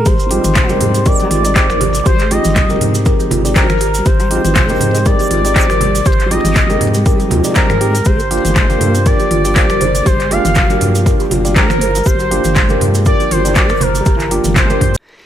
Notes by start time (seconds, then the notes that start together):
0.06 G#1 G4 C5, kick, closed hi-hat, cabasa
0.20 closed hi-hat, cabasa
0.31 G#3 C4 D#4 F4 G4, open hi-hat, high conga
0.44 G#1, closed hi-hat, mid tom, cabasa
0.55 finger snap, kick, clap, closed hi-hat, low conga, cabasa
0.69 G#3 C4 D#4 G4 A#4, closed hi-hat, high conga, cabasa
0.81 G#2, open hi-hat, low conga
0.94 closed hi-hat, cabasa
1.06 G#3 C4 D#4 G4 A#4 D5, kick, closed hi-hat, high conga, cabasa
1.19 G4, closed hi-hat, cabasa
1.31 G#1 F4, open hi-hat, mid tom
1.44 G#3 C4 D#4 G4 D5, closed hi-hat, cabasa
1.55 G#3 C4 D#4 G4 C5, finger snap, kick, clap, closed hi-hat, cabasa
1.69 G#1 A#4, finger snap, high conga, cabasa
1.81 G4, open hi-hat, low conga
1.95 closed hi-hat, cabasa
2.05 G#1 G4 C5, kick, closed hi-hat, cabasa
2.19 clap, closed hi-hat, cabasa
2.31 G#3 C4 D#4 F4 G4 D#5, open hi-hat, high conga
2.44 G#1, closed hi-hat, mid tom, high conga, cabasa
2.56 finger snap, kick, clap, closed hi-hat, low conga, cabasa
2.70 G#3 C4 D#4 G4 A#4, closed hi-hat, high conga, cabasa
2.81 G#2, open hi-hat, low conga
2.95 closed hi-hat, cabasa
3.05 G#3 C4 D#4 G4 A#4, kick, closed hi-hat, high conga, cabasa
3.19 G4, closed hi-hat, cabasa
3.31 G#1 F4, open hi-hat, low conga
3.45 G#3 C4 D#4 G4 D5, closed hi-hat, cabasa
3.56 G#3 C4 D#4 G4 A#4 C5, finger snap, kick, clap, closed hi-hat, high conga, cabasa
3.70 G#1 A#4, finger snap, mid tom, cabasa
3.81 G4, open hi-hat
3.94 closed hi-hat, cabasa
4.06 G#1 G4 C5, kick, closed hi-hat, cabasa
4.20 closed hi-hat, cabasa
4.31 G#3 C4 D#4 F4 G4, open hi-hat, high conga
4.45 G#1, closed hi-hat, mid tom, cabasa
4.56 finger snap, kick, clap, closed hi-hat, low conga, cabasa
4.69 G#3 C4 D#4 G4 A#4, closed hi-hat, high conga, cabasa
4.80 G#2, open hi-hat, low conga
4.95 closed hi-hat, cabasa
5.05 G#3 C4 D#4 G4 A#4 D5, kick, closed hi-hat, high conga, cabasa
5.20 G4, closed hi-hat, cabasa
5.31 G#1 F4, open hi-hat, mid tom
5.45 G#3 C4 D#4 G4 D5, closed hi-hat, cabasa
5.56 G#3 C4 D#4 G4 C5, finger snap, kick, clap, closed hi-hat, cabasa
5.70 G#1 A#4, finger snap, high conga, cabasa
5.81 G4, open hi-hat, low conga
5.95 closed hi-hat, cabasa
6.05 G#1 G4 C5, kick, closed hi-hat, cabasa
6.20 clap, closed hi-hat, cabasa
6.31 G#3 C4 D#4 F4 G4 D#5, open hi-hat, high conga
6.44 G#1, closed hi-hat, mid tom, high conga, cabasa
6.56 finger snap, kick, clap, closed hi-hat, low conga, cabasa
6.69 G#3 C4 D#4 G4 A#4, closed hi-hat, high conga, cabasa
6.81 G#2, open hi-hat, low conga
6.94 closed hi-hat, cabasa
7.06 G#3 C4 D#4 G4 A#4, kick, closed hi-hat, high conga, cabasa
7.20 G4, closed hi-hat, cabasa
7.31 D#2 F4, open hi-hat, low conga
7.44 G#3 C4 D#4 G4 D5, closed hi-hat, cabasa
7.55 C4 G4 A#4 C5, finger snap, kick, clap, closed hi-hat, high conga, cabasa
7.69 G#2 A#4, finger snap, mid tom, cabasa
7.81 G#3 C4 D#4 G4, open hi-hat
7.95 closed hi-hat, cabasa
8.05 G1 G4 C5, kick, closed hi-hat, cabasa
8.19 closed hi-hat, cabasa
8.31 A#3 D4 F4 G4, open hi-hat, high conga
8.45 G1, closed hi-hat, mid tom, cabasa
8.56 finger snap, kick, clap, closed hi-hat, low conga, cabasa
8.69 A#3 D4 F4 G4 A#4, closed hi-hat, high conga, cabasa
8.81 G2, open hi-hat, low conga
8.95 closed hi-hat, cabasa
9.06 A#3 D4 F4 G4 A#4 D5, kick, closed hi-hat, high conga, cabasa
9.20 G4, closed hi-hat, cabasa
9.31 G1 F4, open hi-hat, mid tom
9.45 A#3 D4 F4 G4 D5, closed hi-hat, cabasa
9.56 A#3 D4 F4 G4 C5, finger snap, kick, clap, closed hi-hat, cabasa
9.70 G1 A#4, finger snap, high conga, cabasa
9.81 C5, open hi-hat, low conga
9.95 closed hi-hat, cabasa
10.06 G1 G4 C5, kick, closed hi-hat, cabasa
10.20 clap, closed hi-hat, cabasa
10.31 A#3 D4 F4 G4 F5, open hi-hat, high conga
10.45 G1, closed hi-hat, mid tom, high conga, cabasa
10.55 finger snap, kick, clap, closed hi-hat, low conga, cabasa
10.70 A#3 D4 F4 G4 A#4, closed hi-hat, high conga, cabasa
10.81 G2, open hi-hat, low conga
10.95 closed hi-hat, cabasa
11.06 A#3 D4 F4 G4 A#4, kick, closed hi-hat, high conga, cabasa
11.20 G4, closed hi-hat, cabasa
11.31 G1 F4, open hi-hat, low conga
11.44 A#3 D4 F4 G4 D5, closed hi-hat, cabasa
11.56 A#3 D4 F4 G4 A#4 C5, finger snap, kick, clap, closed hi-hat, high conga, cabasa
11.69 G1 A#4, finger snap, mid tom, cabasa
11.81 C5, open hi-hat
11.95 closed hi-hat, cabasa
12.06 G1 G4 C5, kick, closed hi-hat, cabasa
12.19 closed hi-hat, cabasa
12.31 A#3 D4 F4 G4, open hi-hat, high conga
12.44 G1, closed hi-hat, mid tom, cabasa
12.56 finger snap, kick, clap, closed hi-hat, low conga, cabasa
12.69 A#3 D4 F4 G4 A#4, closed hi-hat, high conga, cabasa
12.81 G2, open hi-hat, low conga
12.94 closed hi-hat, cabasa
13.05 A#3 D4 F4 G4 A#4 D5, kick, closed hi-hat, high conga, cabasa
13.20 G4, closed hi-hat, cabasa
13.31 G1 F4 C5, open hi-hat, mid tom
13.45 A#3 D4 F4 G4 D5, closed hi-hat, cabasa
13.55 A#3 D4 F4 G4 C5 D5, finger snap, kick, clap, closed hi-hat, cabasa
13.69 G1 A#4, finger snap, high conga, cabasa
13.81 A#4 C5, open hi-hat, low conga
13.95 closed hi-hat, cabasa
14.06 G1 G4, kick, closed hi-hat, cabasa
14.20 clap, closed hi-hat, cabasa
14.31 A#3 D4 F4 G4, open hi-hat, high conga
14.44 G1, closed hi-hat, mid tom, high conga, cabasa
14.55 C5, finger snap, kick, clap, closed hi-hat, low conga, cabasa
14.70 A#3 D4 F4 G4 A#4, closed hi-hat, high conga, cabasa
14.81 G2, kick, open hi-hat, low conga